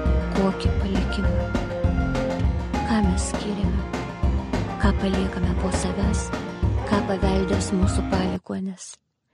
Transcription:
<<
  \new Staff \with { instrumentName = "Honky-tonk piano" } { \time 4/4 \key bes \mixolydian \tempo 4 = 201 <d'' f'' bes''>8 <d'' f'' bes''>8 <d'' f'' bes''>8 <d'' f'' bes''>8 <d'' f'' g''>8 <d'' f'' bes''>8 <d'' f'' g''>8 <d'' f'' bes''>8 | <d'' f'' bes''>8 <d'' f'' bes''>8 <d'' f'' bes''>8 <d'' f'' g''>8 <c'' f'' a''>8 <c'' f'' a''>8 <c'' f'' a''>8 <c'' f'' a''>8 | <d'' f'' bes''>8 <d'' f'' bes''>8 <d'' f''>8 <d'' f'' bes''>8 <d'' f'' bes''>8 <d'' f'' bes''>8 <d'' f'' bes''>8 <d'' f'' bes''>8 | <d'' f'' bes''>8 <d'' f'' bes''>8 <d'' f'' bes''>8 <d'' f'' bes''>8 <d'' f'' bes''>8 <d'' f'' bes''>8 <d'' f'' bes''>8 <d'' f'' bes''>8 |
<d'' f'' bes''>8 <d'' f'' bes''>8 <d'' f'' bes''>8 <d'' f'' bes''>8 <d'' f'' bes''>8 <d'' f'' c'''>8 <d'' f'' bes''>8 <d'' f'' bes''>8 | <d'' f'' bes''>8 <d'' f'' bes''>8 <d'' f'' bes''>8 <d'' f'' bes''>8 <d'' f'' bes''>8 <d'' f'' bes''>8 <f'' bes''>8 <d'' f'' bes''>8 | <ees'' g'' bes''>8 <ees'' g'' bes''>8 <ees'' g'' bes''>8 <ees'' g'' bes''>8 <ees'' g'' bes''>8 <ees'' g'' bes''>8 <ees'' g'' bes''>8 <ees'' g'' bes''>8 | }
  \new Staff \with { instrumentName = "Clean electric guitar" } { \time 4/4 \key bes \mixolydian <bes' ees''>8 <f' bes'>8 <f' bes'>8 <f' bes'>8 bes'8 r4 f''8 | c''8 f''8 f''8 c''8 f''8 f''8 c''8 f''8 | r4 aes''4 f''8 des''8 bes'8 aes'8 | f'8 f'2 r4 g'8 |
f'8 g'8 bes'4 r8 <aes' des''>8 <aes' des''>8 <f' bes'>8 | <f' bes'>8 bes'8 r4. <aes' des''>8 <aes' des''>8 <f' bes'>8 | <f' bes'>8 bes'8 r4 f''2 | }
  \new Staff \with { instrumentName = "Steel-string acoustic guitar" } { \time 4/4 \key bes \mixolydian << { r4 <d bes d' f'>8 <d' f'>8 r4 <d bes d' f'>8 <d' f'>8 | r2. <f a c' f'>8 <c' f'>8 | r4 <d bes d' f'>8 <d' f'>8 r4 <d bes d' f'>8 <d' f'>8 | r4 <d bes d' f'>8 <d' f'>8 r4 <d bes d' f'>8 <d' f'>8 |
r4 <d bes d' f'>8 <d' f'>8 r4 <d bes d' f'>4 | r4 <d bes d' f'>8 <d' f'>8 r4 <d bes d' f'>8 <d' f'>8 | r4 <ees bes ees' g'>8 <ees' g'>8 r4 <ees bes ees' g'>4 | } \\ { bes,2 f,2 | aes,4 g,4 f,2 | r2 f,2 | bes,2 f,2 |
bes,2 f,2 | bes,2 f,2 | ees2 bes,2 | } >> }
  \new Staff \with { instrumentName = "Clean electric guitar" } { \clef bass \time 4/4 \key bes \mixolydian <bes, f>4 <bes, f>4 <bes, g>4 <bes, f>4 | <bes, f>4 <bes, f>4 <f, c>4 <f, c>4 | <bes, f>4 <bes, f>4 <bes, g>4 <bes, f>4 | <bes, f>4 <bes, f>4 <bes, g>4 <bes, f>4 |
<bes, f>4 <bes, f>4 <bes, g>4 <bes, f>4 | <bes, f>4 <bes, f>4 <bes, g>4 <bes, f>4 | <ees bes>4 <ees bes>4 <ees c'>4 <ees bes>4 | }
  \new Staff \with { instrumentName = "Upright bass" } { \clef bass \time 4/4 \key bes \mixolydian bes,,4. r8 f,,8 r8 bes,,8 r8 | aes,,8 r8 g,,8 r8 f,,4. r8 | bes,,8 r8 d,8 r8 f,8 r8 ees,8 r8 | d,8 r8 c,8 r8 bes,,8 r8 aes,,8 r8 |
bes,,8 r8 des,8 r8 d,8 r8 ees,8 r8 | f,8 r8 g,8 r8 aes,8 r8 bes,8 r8 | ees,8 r8 f,8 r8 g,8 r8 e,8 r8 | }
  \new DrumStaff \with { instrumentName = "Drums" } \drummode { \time 4/4 <bd cymr>8 cymr8 <cymr sn>8 cymr8 <bd cymr>8 cymr8 <cymr sn>8 <cymr sn>8 | <bd cymr sn>8 cymr8 <cymr sn>8 <cymr sn>8 <bd cymr>8 cymr8 \tuplet 3/2 { <cymr sn>16 r16 r16 sn16 r16 tomfh16 } | <bd cymr>8 <cymr sn>8 <cymr sn>8 cymr8 <bd cymr>8 cymr8 <cymr sn>8 cymr8 | <bd cymr sn>8 cymr8 <cymr sn>8 cymr8 <bd cymr>8 cymr8 <cymr sn>8 <cymr sn>8 |
<bd cymr>8 <cymr sn>8 <cymr sn>8 cymr8 <bd cymr>8 cymr8 <cymr sn>8 cymr8 | <bd cymr>8 cymr8 <cymr sn>8 cymr8 <bd cymr>8 cymr8 <cymr sn>8 cymr8 | <bd cymr sn>8 cymr8 <cymr sn>8 cymr8 <bd cymr>8 cymr8 <cymr sn>8 cymr8 | }
>>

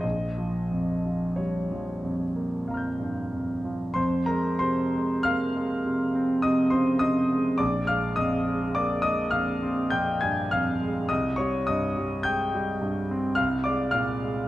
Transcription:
<<
  \new Staff \with { instrumentName = "Grand piano" } { \time 3/4 \key f \minor \tempo 4 = 51 ees''4 des''4 <f'' bes'' f''' g'''>4 | <c'' c'''>16 <bes' bes''>16 <c'' c'''>8 <f'' f'''>4 <ees'' ees'''>16 <c'' c'''>16 <ees'' ees'''>8 | <d'' d'''>16 <f'' f'''>16 <ees'' ees'''>8 <d'' d'''>16 <ees'' ees'''>16 <f'' f'''>8 <g'' g'''>16 <aes'' aes'''>16 <f'' f'''>8 | <ees'' ees'''>16 <des'' des'''>16 <ees'' ees'''>8 <g'' g'''>4 <f'' f'''>16 <d'' d'''>16 <f'' f'''>8 | }
  \new Staff \with { instrumentName = "Grand piano" } { \clef bass \time 3/4 \key f \minor bes,,16 f16 f,16 f16 g16 f16 f,16 bes16 f,16 g,16 f,16 f16 | f,16 aes16 c16 aes16 bes16 aes16 c16 c'16 c16 des16 c16 aes16 | bes,,16 aes16 f,16 aes16 bes16 aes16 f,16 c'16 f,16 g,16 f,16 aes16 | c,16 g16 g,16 g16 aes16 g16 g,16 c'16 c,16 aes16 bes,16 aes16 | }
>>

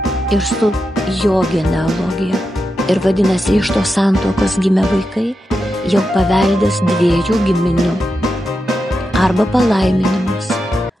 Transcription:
<<
  \new Staff \with { instrumentName = "Clean electric guitar" } { \time 4/4 \key aes \lydian \tempo 4 = 132 g''2~ g''8 r4. | r1 | r1 | aes'16 c''8. ees''16 f''8. d''16 c''8. c''16 bes'16 c''8~ |
c''4 r2. | r1 | }
  \new Staff \with { instrumentName = "Upright piano" } { \time 4/4 \key aes \lydian <ees' g' c''>16 r16 <ees' g' c''>16 r16 <ees' g' bes'>16 r16 <ees' g' c''>16 r16 <ees' g' ees''>16 r16 <ees' g' c''>16 r16 <ees' g' c''>16 r16 <d' g' bes'>8~ | <d' g' bes'>8 <d' g' bes'>16 r16 <d' g' bes'>16 r16 <d' g' bes'>16 r16 <d' g' c''>16 r16 <d' g' bes'>16 r16 <d' g' c''>16 r16 <d' g' bes'>16 r16 | <d' g' bes'>8 r8 <d' g' bes'>8 <d' g'>8 r8 <d' g' bes'>8 r4 | <ees' aes' c''>16 r16 <ees' aes' c''>16 r16 <ees' aes' c''>16 r16 <ees' aes' c''>16 r16 <ees' aes' c''>16 r16 <ees' aes' ees''>16 r16 <ees' aes' c''>16 r16 <ees' g' b' c''>8~ |
<ees' g' b' c''>8 <ees' g' c''>16 r16 <ees' g' ees''>16 r16 <ees' g' c''>16 r16 <ees' g' c''>16 r16 <ees' g' c''>16 r16 <ees' g' c''>16 r16 <ees' g' c''>16 r16 | <ees' aes' c''>16 r16 <ees' aes' c''>16 r16 <ees' aes' c''>16 r16 <ees' aes' ees''>16 r16 <ees' aes' c''>16 r16 <ees' aes' c''>16 r16 <ees' aes' c''>16 r16 <f' bes' d''>8 | }
  \new Staff \with { instrumentName = "Upright piano" } { \clef bass \time 4/4 \key aes \lydian c4. r2 g,8~ | g,4 r2 r8 g,8 | r1 | aes,4. r2 c8~ |
c4 r2. | aes,4. r2 bes,8 | }
  \new Staff \with { instrumentName = "Saxophone section" } { \time 4/4 \key aes \lydian r1 | r1 | <bes g' d''>8 r8 <bes g' d''>8 <bes g' d''>8 r8 <bes g' d''>8 r4 | r2 r8 <aes ees' c''>16 r16 <g ees' c''>4 |
r2 r8 <g ees' c''>16 r16 <g ees' c''>4 | r2 r8 <aes ees' c''>16 r16 <bes f' d''>4 | }
  \new Staff \with { instrumentName = "Tonewheel organ" } { \time 4/4 \key aes \lydian r1 | r1 | r1 | <aes aes'>2.~ <aes aes'>8 <g g'>8~ |
<g g'>1 | <aes aes'>2.~ <aes aes'>8 <f f'>8 | }
  \new Staff \with { instrumentName = "Tonewheel organ" } { \clef bass \time 4/4 \key aes \lydian r1 | r1 | r1 | <ees c'>1~ |
<ees c'>1~ | <ees c'>2.~ <ees c'>8 <d bes>8 | }
  \new Staff \with { instrumentName = "Upright bass" } { \clef bass \time 4/4 \key aes \lydian c,4 r8 d,8 c,8. g,,8. g,,8~ | g,,4 r8 bes,,8 c,8. bes,,8. fis,,8 | g,,8 r8 g,,8 g,,8 r8 g,,8 r4 | aes,,8 r16 aes,,8 r16 bes,,16 c,16 ees,8 aes,4 c,8~ |
c,8 r16 c,8 r16 c,16 d,16 g,,8 c4 g,,8 | aes,,8 r16 aes,,8 r16 bes,,16 c,16 ees,8 aes,4 bes,,8 | }
  \new DrumStaff \with { instrumentName = "Drums" } \drummode { \time 4/4 <hh bd sn>8 hh8 <hh sn>8 <hh bd sn>8 <hh sn>8 hh8 <hh sn>8 <hh bd>8 | <hh sn>8 hh8 <hh sn>8 <hh bd sn>8 <hh sn>8 hh8 <hh sn>8 <hh bd>8 | <cymc bd sn>4 <bd sn>8 <bd sn>8 r8 <cymc bd sn>8 r4 | <cymc bd sn>8 hh8 <hh sn>8 <hh bd sn>8 <hh sn>8 hh8 <hh sn>8 <hh bd>8 |
<hh sn>8 hh8 <hh sn>8 <hh bd>8 <hh sn>8 hh8 <hh sn>8 <hh bd>8 | <hh bd sn>8 hh8 <hh sn>8 <hh bd>8 <hh sn>8 hh8 <hh sn>8 <hh bd>8 | }
>>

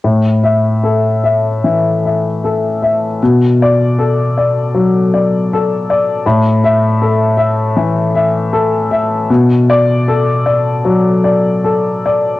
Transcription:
\new Staff \with { instrumentName = "Grand piano" } { \time 4/4 \key b \phrygian \tempo 4 = 78 << { r8 e''4 r2 r8 | r8 d''4 r2 r8 | r8 e''4 r2 r8 | r8 d''4 r2 r8 | } \\ { a,4 a'8 e''8 e8 e''8 a'8 e''8 | b,4 a'8 d''8 fis8 d''8 a'8 d''8 | a,4 a'8 e''8 e8 e''8 a'8 e''8 | b,4 a'8 d''8 fis8 d''8 a'8 d''8 | } >> }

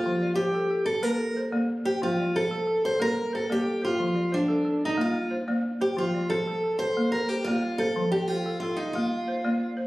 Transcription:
<<
  \new Staff \with { instrumentName = "Balafon" } { \time 12/8 \key f \major \tempo 4. = 121 c''8 d''8 c''4 a'4. r8 c''8 d''4 c''8~ | c''8 d''8 c''4 a'4. r8 c''8 d''4 c''8~ | c''8 d''8 c''4 a'4. r8 c''8 d''4 c''8~ | c''8 d''8 c''4 a'4. r8 c''8 d''4 c''8~ |
c''8 d''8 c''4 a'4. r8 c''8 d''4 c''8 | }
  \new Staff \with { instrumentName = "Balafon" } { \time 12/8 \key f \major f4 r8 a'4 r8 bes4 r8 bes4 r8 | f4 r8 a'4 r8 bes4 r8 bes4 r8 | f4 r8 a'4 r8 bes4 r8 bes4 r8 | f4 r8 a'4 r8 bes4 r8 bes4 r8 |
f4 r8 a'4 r8 bes4 r8 bes4 r8 | }
  \new Staff \with { instrumentName = "Steel-string acoustic guitar" } { \time 12/8 \key f \major f'4 g'4. a'8 bes'4 r4. g'8 | f'4 a'4. c''8 bes'4 a'8 g'4 f'8~ | f'4 d'4. ees'8 f'4 r4. g'8 | f'4 a'4. c''4 bes'8 g'8 f'4 a'8~ |
a'8 g'8 f'4 f'8 ees'8 f'2~ f'8 r8 | }
>>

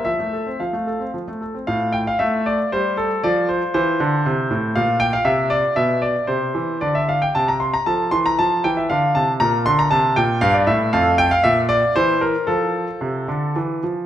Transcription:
<<
  \new Staff \with { instrumentName = "Grand piano" } { \time 3/4 \key f \major \tempo 4 = 116 << { e''4 f''4 r4 | f''8 g''16 f''16 e''8 d''8 c''8 a'8 | d''8 c''8 c''2 | f''8 g''16 f''16 e''8 d''8 e''8 d''8 |
c''4 d''16 e''16 f''16 g''16 a''16 bes''16 c'''16 bes''16 | a''8 c'''16 bes''16 a''8 g''16 e''16 f''8 a''8 | bes''8 c'''16 bes''16 a''8 g''8 f''16 d''16 e''8 | f''8 g''16 f''16 e''8 d''8 c''8 bes'8 |
a'2 r4 | } \\ { r2. | f'2. | f'2. | f'2 r4 |
g'2 r4 | a'2 r4 | bes'2 r4 | a'4 r2 |
f'2. | } >> }
  \new Staff \with { instrumentName = "Grand piano" } { \clef bass \time 3/4 \key f \major f16 a16 a'16 c'16 f16 a16 a'16 c'16 f16 a16 a'16 c'16 | a,4 a4 g4 | f4 e8 d8 c8 a,8 | bes,4 c4 b,4 |
c8 e8 d4 c4 | f8 e8 f8 e8 d8 c8 | bes,8 d8 c8 bes,8 g,8 a,8 | f,4 bes,4 e4 |
f4 c8 d8 e8 f8 | }
>>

